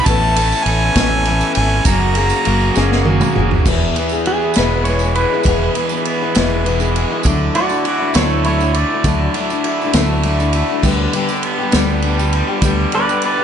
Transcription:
0.05 A1 A2 E3 A3 B3 C#4 A4 B4 A5, kick, ride, tambourine
0.10 C#4 A4
0.36 A3 C#4 A4, ride
0.41 B3
0.52 tambourine
0.64 A1 E3 A3 G#5, ride
0.69 B3 C#4 A4
0.96 A1 A2 E3 A3 B3 C#4 A4, kick, snare, ride, tambourine
1.25 E3 A3 B3, ride
1.30 C#4 A4
1.41 tambourine
1.54 G#1 A4 G#5, ride
1.58 A3 B3 C#4
1.85 F#1 F#2 C#3 F#3 A#3 F#4 G#4 A#4 A#5, kick, ride, tambourine
1.89 C#4 G#4
2.01 tambourine
2.15 F#3 F#4 G#4, ride
2.19 A#3 C#4
2.30 tambourine
2.45 F#1 F#3 A#3 C#4 F#4, ride, tambourine
2.49 G#4
2.61 tambourine
2.75 F#1 F#3 A#3 C#4 F#4 G#4, snare, tambourine
2.92 snare
3.05 F#3 A#3 C#4 G#4, high tom
3.09 F#4
3.20 mid tom, tambourine
3.35 F#1 F#3 A#3 C#4 F#4 G#4, mid tom
3.51 floor tom
3.64 E1 E2 B2 E3 B3 E4 G#4 B4, kick, crash, tambourine
3.95 E3 B3 E4, ride, tambourine
4.00 G#4
4.09 G#4, tambourine
4.14 E3 B3 E4
4.25 B3 G#4, ride
4.42 E3 B3 E4 G#4
4.54 E1 E2 B2 G#3 B4, snare, ride, tambourine
4.58 E3 B3 E4 G#4
4.70 tambourine
4.84 E3 C#5, ride
4.88 B3 E4 G#4
4.99 G#4, tambourine
5.04 E3 B3 E4
5.15 G#3 B4, ride
5.33 E3 B3 E4 G#4
5.43 E1 E2 B2, kick, ride, tambourine
5.48 E3 B3 E4 G#4
5.74 E3 B3 E4 G#4, ride, tambourine
5.89 B3 E4 G#4, tambourine
5.94 E3
6.05 B3, ride
6.21 E3 B3 E4 G#4
6.35 E1 E2 B2 E3 G#3 B3 E4 G#4, snare, ride, tambourine
6.50 tambourine
6.64 E3 B3 E4 G#4, ride
6.80 E3 B3 E4 G#4, tambourine
6.94 G#3, ride
7.11 E3 B3 E4 G#4
7.23 D2 D3 F#3 A3 D4 E4 F#4, kick, ride, tambourine
7.27 E4
7.55 D3 F#3 A3 D4 E4 F#4 D5, ride
7.68 A3 D4 E4, tambourine
7.84 E4 F#4 D5, ride
7.99 A3 D4 E4
8.14 D2 D3 F#3 A3 D4 E4 C#5, snare, ride, tambourine
8.30 tambourine
8.44 D3 F#3 A3 D4 E4 C#5, ride
8.59 A3 D4 E4, tambourine
8.74 A3 D5, ride
8.90 A3 D4 E4
9.04 D2 D3 F#3 A3 D4 E4, kick, ride, tambourine
9.34 D3 F#3 A3, ride, tambourine
9.39 D4 E4
9.50 A3 D4 E4, tambourine
9.64 E4, ride
9.81 D4 E4, tambourine
9.86 A3
9.93 D2 D3 F#3 A3 D4, snare, ride, tambourine
9.98 E4
10.23 D3 F#3 A3 D4 E4, ride
10.38 A3 D4 E4, tambourine
10.53 A3, ride
10.69 A3 D4 E4
10.82 D2 D3 G3 B3 D4 G4 B4, kick, crash, tambourine
11.13 D3 G3 B3 G4, ride, tambourine
11.29 G3 B3 G4, tambourine
11.43 B3, ride
11.58 G3 B3 G4
11.71 D2 D3 G3 B3 G4, snare, ride, tambourine
11.90 tambourine
12.02 D3 G3 B3, ride
12.07 G4
12.18 G3 B3 G4, tambourine
12.33 G3, ride
12.48 G3 B3 G4
12.62 D2 D3 G3 B3 G4, kick, ride, tambourine
12.92 D3 G3 B3 G4 B4 D5, ride, tambourine
13.09 G3 B3 G4, tambourine
13.22 B3 B4, ride
13.26 D5
13.37 G3 B3 G4

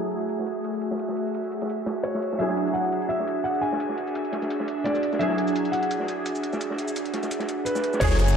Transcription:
Already playing: F#3 A3 E4 F#4 G#4 E5
0.03 closed hi-hat
0.11 closed hi-hat, ride
0.21 closed hi-hat
0.29 closed hi-hat, ride, cabasa
0.39 snare
0.46 closed hi-hat, ride, cabasa
0.64 closed hi-hat, ride, cabasa
0.74 ride, cabasa
0.82 closed hi-hat, ride
0.91 snare, cabasa
0.99 closed hi-hat, ride, cabasa
1.09 snare
1.17 closed hi-hat, open hi-hat
1.26 cabasa
1.34 closed hi-hat, ride, cabasa
1.44 closed hi-hat
1.52 closed hi-hat, ride
1.61 snare, closed hi-hat, cabasa
1.69 closed hi-hat, ride, cabasa
1.86 snare, closed hi-hat, ride, cabasa
2.04 C#5, closed hi-hat, ride, cabasa
2.14 snare, cabasa
2.22 closed hi-hat, ride
2.32 snare, cabasa
2.39 F#3 D4 E4 G#4 E5, closed hi-hat, ride, cabasa
2.49 snare
2.57 closed hi-hat, ride
2.67 cabasa
2.74 F#5, closed hi-hat, ride, cabasa
2.84 closed hi-hat
2.92 closed hi-hat, ride
3.02 closed hi-hat
3.09 E5, closed hi-hat, ride, cabasa
3.20 snare
3.27 closed hi-hat, ride, cabasa
3.44 F#5, closed hi-hat, ride, cabasa
3.55 ride, cabasa
3.61 G#5, closed hi-hat, ride
3.72 snare, cabasa
3.80 closed hi-hat, ride, cabasa
3.89 snare
3.98 closed hi-hat, open hi-hat
4.07 cabasa
4.15 closed hi-hat, ride, cabasa
4.25 closed hi-hat
4.32 snare, closed hi-hat, ride
4.42 snare, closed hi-hat, cabasa
4.50 closed hi-hat, ride, cabasa
4.60 snare
4.68 closed hi-hat, ride, cabasa
4.84 D5, snare, closed hi-hat, ride, cabasa
4.94 snare, cabasa
5.03 closed hi-hat, ride
5.13 snare, cabasa
5.19 F#3 D4 E4 G#4 E5, closed hi-hat, ride, cabasa
5.29 snare
5.38 closed hi-hat, ride
5.48 cabasa
5.56 closed hi-hat, ride, cabasa
5.65 closed hi-hat
5.72 F#5, closed hi-hat, ride
5.83 closed hi-hat
5.91 closed hi-hat, ride, cabasa
6.00 snare
6.08 closed hi-hat, ride, cabasa
6.25 closed hi-hat, ride, cabasa
6.35 ride, cabasa
6.43 closed hi-hat, ride
6.53 snare, cabasa
6.60 closed hi-hat, ride, cabasa
6.70 snare
6.78 closed hi-hat, open hi-hat, cabasa
6.88 cabasa
6.96 closed hi-hat, ride, cabasa
7.05 closed hi-hat
7.13 snare, closed hi-hat, ride
7.23 snare, closed hi-hat, cabasa
7.31 closed hi-hat, ride, cabasa
7.40 snare, closed hi-hat
7.49 closed hi-hat, ride, cabasa
7.65 B4, closed hi-hat, ride, cabasa
7.75 snare, cabasa
7.84 closed hi-hat, ride
7.93 snare, cabasa
8.00 F#1 F#3 A3 E4 F#4 G#4 C#5 E5, kick, closed hi-hat, ride, downlifter, cabasa
8.11 snare
8.19 cross-stick, closed hi-hat, ride, cabasa
8.28 cabasa

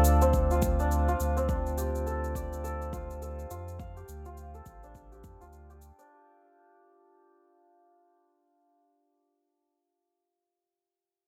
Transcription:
Already playing: D2 C4 D4 F4 A4 C5 D5
0.05 cabasa
0.22 C4, cabasa
0.34 kick, cabasa
0.51 F4, cabasa
0.62 kick, cabasa
0.80 D4, cabasa
0.91 cabasa
1.08 F4, cabasa
1.20 D2, cabasa
1.37 C4, cabasa
1.49 D4, kick, cabasa
1.66 cabasa
1.77 G4, cabasa
1.95 cabasa
2.06 A4, cabasa
2.24 cabasa
2.35 D5, kick, cabasa
2.53 cabasa
2.64 A4, cabasa
2.82 cabasa
2.93 F4, kick, cabasa
3.11 cabasa
3.22 A4, cabasa
3.39 cabasa
3.51 F2 F4, cabasa
3.68 cabasa
3.79 F5, kick, cabasa
3.97 G4, cabasa
4.08 D2, cabasa
4.26 F4, cabasa
4.37 cabasa
4.54 A4, cabasa
4.66 A1, kick, cabasa
4.83 D4, cabasa
4.95 kick, cabasa
5.12 G4, cabasa
5.24 F2, kick, cabasa
5.41 D2 F4, cabasa
5.53 cabasa
5.70 G4, cabasa
5.82 cabasa
5.99 D4, cabasa

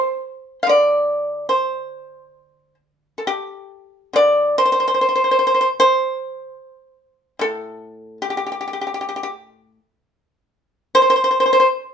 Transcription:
Already playing: C5
0.63 D3 F5
0.69 D5
1.49 C5
3.18 A4
3.27 G4
4.13 D3 D5
4.58 C5
4.65 C5
4.72 C5
4.80 C5
4.88 C5
4.94 C5
5.01 C5
5.09 C5
5.16 C5
5.24 C5
5.31 C5
5.39 C5
5.47 C5
5.55 C5
5.61 C5
5.80 C5
7.39 A2 A4
8.22 G4
8.30 G4
8.37 G4
8.46 G4
8.52 G4
8.61 G4
8.68 G4
8.73 G4
8.81 G4
8.87 G4
8.94 G4
9.01 G4
9.09 G4
9.16 G4
9.23 G4
10.95 C5
11.02 C5
11.10 C5
11.16 C5
11.24 C5
11.31 C5
11.40 C5
11.46 C5
11.53 C5
11.60 C5

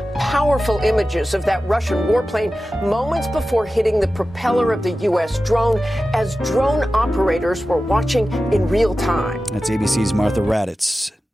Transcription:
Already playing: G#1 F#4 C#5
0.15 B1 G#5
0.59 D#5
0.79 C#2 B4 D#5 F#5
1.44 D#2 D#5
1.87 A3 D4 D#4 G4 A4 D5
2.09 F2
2.52 D#5, muted upright bass stroke
2.72 D2 F5
3.16 A#4 C#5 G5
3.37 D#2
4.02 F2
4.46 G#2 A#3 C4 D#4 G4
4.65 G#2
5.12 A#4
5.30 G#1 C5
5.76 D5
5.95 C2 D#5
6.39 A#3 C4 D#4 G4 C5
6.59 A#1 G#4
7.03 G#3 C4 D#4 E4 F4
7.23 D2 F4
7.69 E4
7.88 C2 D4
8.32 A#3 B3 C#4 D#4 F4
8.52 G1 D#4
8.97 A#3 B3 D#4 F4 G4
9.16 A#1 B4
9.62 A4
9.81 C2 A#3 C4 D#4 G4 A#4
10.25 C5
10.44 C#2 C#5

